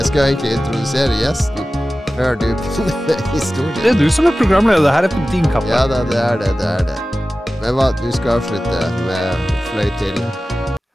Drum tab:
HH |xxxxxxxxxxxxxxxx|xxxxxxxxxxxxxxxx|xxxxxxxxxxxxxxxx|xxxxxxxxxxxxxxxx|
SD |----r-------r---|----r-------r---|----r-------r---|----r-------r---|
BD |o-----o-o-----o-|--------o-o-----|o-o---o-o-----o-|o-------o-o-----|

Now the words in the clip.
Jeg skal egentlig introdusere gjesten før du begynner med historien. Det er du som er programleder. Det her er på din kappe. Ja da, det er det. Det er det. Men hva, du skal avslutte med fløy til